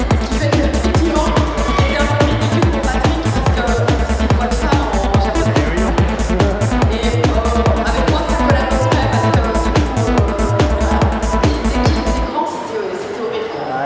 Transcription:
0.00 A1 B3, closed hi-hat
0.11 A3, kick, closed hi-hat
0.21 A3, closed hi-hat
0.32 A1 A3, open hi-hat
0.42 A2, closed hi-hat
0.53 B3, kick, snare, closed hi-hat
0.63 C2 A3, closed hi-hat
0.74 C2 A3 D5, open hi-hat
0.84 C2 A3 D5, closed hi-hat
0.95 G3, kick, closed hi-hat
1.05 A3, closed hi-hat
1.15 A1 A3, open hi-hat
1.26 A1 A3 C5, closed hi-hat
1.36 A3, kick, snare, closed hi-hat
1.47 snare, closed hi-hat
1.57 A1 A3 D5, open hi-hat
1.68 A1 B3, closed hi-hat
1.78 A3, kick, closed hi-hat
1.89 A3, closed hi-hat
1.99 A1 A3, open hi-hat
2.10 A2, closed hi-hat
2.20 B3, kick, snare, closed hi-hat
2.31 A2 A3, closed hi-hat
2.41 A2 A3, open hi-hat
2.52 A2 A3 C5, closed hi-hat
2.62 G3 C5, kick, closed hi-hat
2.73 A3, closed hi-hat
2.83 A1 A3, open hi-hat
2.94 A1 A3, closed hi-hat
3.04 A3, kick, snare, closed hi-hat
3.15 closed hi-hat
3.25 A2 A3, open hi-hat
3.36 A1 B3, closed hi-hat
3.46 A3, kick, closed hi-hat
3.57 A3, closed hi-hat
3.67 A1 A3, open hi-hat
3.78 A2, closed hi-hat
3.88 B3, kick, snare, closed hi-hat
3.99 C2 A3, closed hi-hat
4.09 C2 A3, open hi-hat
4.20 C2 A3, closed hi-hat
4.30 G3, kick, closed hi-hat
4.41 A3, closed hi-hat
4.51 A1 A3, open hi-hat
4.62 A1 A3, closed hi-hat
4.72 A3, kick, snare, closed hi-hat
4.83 snare, closed hi-hat
4.93 A1 A3, open hi-hat
5.04 A1 B3, closed hi-hat
5.14 A3, kick, closed hi-hat
5.25 A3, closed hi-hat
5.35 A1 E4, open hi-hat
5.46 A2 A3, closed hi-hat
5.56 E4, kick, snare, closed hi-hat
5.67 A1 A3, closed hi-hat
5.77 A1 A3, open hi-hat
5.88 A1 E4, closed hi-hat
5.98 G3 E4, kick, closed hi-hat
6.09 A3, closed hi-hat
6.19 A1 A3, open hi-hat
6.29 A1 A3
6.40 A3, kick, snare, closed hi-hat
6.51 closed hi-hat
6.61 A2 A3, open hi-hat
6.71 A1 B3, closed hi-hat
6.82 A3, kick, closed hi-hat
6.92 A3, closed hi-hat
7.03 A1 A3, open hi-hat
7.13 A2, closed hi-hat
7.24 B3, kick, snare, closed hi-hat
7.34 C2 A3, closed hi-hat
7.45 C2 A3 D5, open hi-hat
7.55 C2 A3 D5, closed hi-hat
7.66 G3, kick, closed hi-hat
7.76 A3, closed hi-hat
7.87 A1 A3, open hi-hat
7.97 A1 A3 C5, closed hi-hat
8.08 A3, kick, snare, closed hi-hat
8.18 snare, closed hi-hat
8.29 A1 A3 A4, open hi-hat
8.39 A1 B3, closed hi-hat
8.50 A3, kick, closed hi-hat
8.60 A3, closed hi-hat
8.71 A1 A3, open hi-hat
8.81 A2 C5, closed hi-hat
8.92 B3, kick, snare, closed hi-hat
9.02 A2 A3, closed hi-hat
9.13 A2 A3, open hi-hat
9.23 A2 A3, closed hi-hat
9.34 G3, kick, closed hi-hat
9.44 A3, closed hi-hat
9.55 A1 A3, open hi-hat
9.65 A1 A3, closed hi-hat
9.76 A3, kick, snare, closed hi-hat
9.86 closed hi-hat
9.97 A2 A3, open hi-hat
10.07 A1 B3, closed hi-hat
10.18 A3, kick, closed hi-hat
10.28 A3, closed hi-hat
10.39 A1 A3, open hi-hat
10.49 A2, closed hi-hat
10.60 B3, kick, snare, closed hi-hat
10.70 C2 A3, closed hi-hat
10.81 C2 A3, open hi-hat
10.91 C2 A3, closed hi-hat
11.02 G3, kick, closed hi-hat
11.12 A3, closed hi-hat
11.23 A1 A3, open hi-hat
11.33 A1 A3, closed hi-hat
11.43 A3, kick, snare, closed hi-hat
11.54 snare, closed hi-hat
11.64 A1 A3, open hi-hat
11.75 A1 B3, closed hi-hat
11.85 A3, kick, closed hi-hat
11.96 A3, closed hi-hat
12.06 A1 A3, open hi-hat
12.17 A1, closed hi-hat

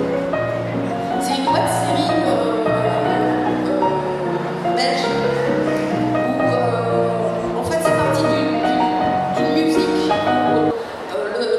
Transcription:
Already playing: F3 G#3 C#4 B4
0.13 C#5
0.33 A#1 D#5
0.73 F#3 A#3 C#4
0.91 F5
1.11 F#3 A#3 C#4 F#5
1.30 G#5
1.47 A#1 A#5
1.66 F#5
1.88 F#3 C#4 D#4 F5
2.09 D#5
2.27 F#3 C#4 D#4 C#5
2.66 B1 D#5
2.85 F5
3.05 F#3 B3 D#4 F#5
3.45 F#3 B3 D#4 G#5
3.82 D2 A#5
4.25 F3 A#3 F4
4.65 F3 A#3 F4 F5
5.04 C#2 A#4
5.24 B4
5.45 G3 A#3 D#4 C#5
5.67 D#5
5.90 B1 G#3 B3 D#4 F5
6.15 D#5
6.40 A#1 D#5
6.90 F3 A#3 F4 D5
7.42 F3 A#3 F4
7.85 D#1 D#2 A#4 D#5
8.05 A#4 C#5
8.24 F#3 A#3 D#4 A#4 D#5
8.54 F5
8.63 F#3 A#3 D#4 D#5 F#5
8.80 F#5 A#5
9.00 F#1 F#2 D#5 F#5
9.37 F#3 A#3 D#4 A#4 D#5
9.75 F#3 A#3 D#4 F#4 A#4
10.10 G#1 G#2 D#5 G#5
10.27 D#5 F#5
10.46 D#3 B3 G#4 D#5 G#5

